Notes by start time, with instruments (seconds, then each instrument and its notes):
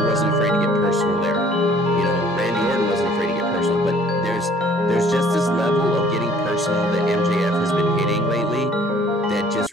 Already playing: string section G#4 D#5, marimba D5, glockenspiel G#6
0.15 marimba D#3 G#5, grand piano D#4
0.32 grand piano G#4, marimba D5, glockenspiel C6
0.49 marimba G#3 A#4, string section G#4 D5, glockenspiel F6
0.67 marimba A#3 G#4, grand piano C5
0.84 grand piano A#4, marimba F5
1.00 marimba G#3 A#4, glockenspiel C6
1.18 grand piano A#4, marimba D5
1.35 grand piano C4, marimba F5, glockenspiel F6
1.52 marimba F3 G#4, glockenspiel C6
1.69 marimba C3 G#5, grand piano G#4
1.86 grand piano A#4, marimba A#4, glockenspiel A#5
2.03 marimba C5, glockenspiel G#6
2.21 grand piano F4, marimba G#5
2.38 grand piano A#4, marimba C5, glockenspiel A#5
2.55 marimba G#3 A#4, glockenspiel F6
2.72 marimba A#3 G#4, grand piano C5
2.89 grand piano A#4, marimba F5
3.06 marimba G#3 A#4, glockenspiel C6
3.24 grand piano A#4, marimba D5
3.41 grand piano C4, marimba F5, glockenspiel F6
3.57 marimba F3 G#4, glockenspiel C6
3.75 marimba C3 G#5, grand piano G#4
3.92 marimba A#4, grand piano A#4, glockenspiel A#5
4.09 marimba C5, glockenspiel G#6
4.26 grand piano F4, marimba G#5
4.44 grand piano A#4, marimba C5, glockenspiel A#5
4.60 marimba F3 C5, string section G#4 D#5, glockenspiel F6
4.78 marimba G#3 G#4, grand piano C5
4.95 grand piano G#4, marimba F5
5.12 marimba F3 C5, glockenspiel D6
5.29 grand piano G#4, marimba D#5
5.46 grand piano C4, marimba F5, glockenspiel F6
5.63 marimba D#3 G#4, glockenspiel D6
5.80 marimba C3 G#5, grand piano F4
5.97 grand piano G#4, marimba C5, glockenspiel C6
6.15 marimba D5
6.32 grand piano D#4, marimba G#5
6.49 grand piano G#4, marimba D5, glockenspiel C6
6.66 marimba F3 C5, glockenspiel F6
6.83 marimba G#3 G#4, grand piano C5
7.01 grand piano G#4, marimba F5
7.17 marimba F3 C5, glockenspiel D6
7.35 grand piano G#4
7.52 grand piano C4, marimba F5, glockenspiel F6
7.69 marimba D#3 G#4, glockenspiel D6
7.86 marimba C3 G#5, grand piano F4
8.03 grand piano G#4, marimba C5, glockenspiel C6
8.20 marimba D5
8.38 grand piano D#4, marimba G#5
8.55 grand piano G#4, marimba D5, glockenspiel C6
8.72 marimba G#3 A#4, string section G#4 D5, glockenspiel F6
8.89 marimba A#3 G#4, grand piano C5
9.07 grand piano A#4, marimba F5
9.24 marimba G#3 A#4, glockenspiel C6
9.41 grand piano A#4, marimba D5
9.58 grand piano C4, marimba F5, glockenspiel F6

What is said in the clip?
wasn't afraid to get personal there. You know, Randy Orton wasn't afraid to get personal, but there's there's just this level of getting personal that MJF has been hitting lately that just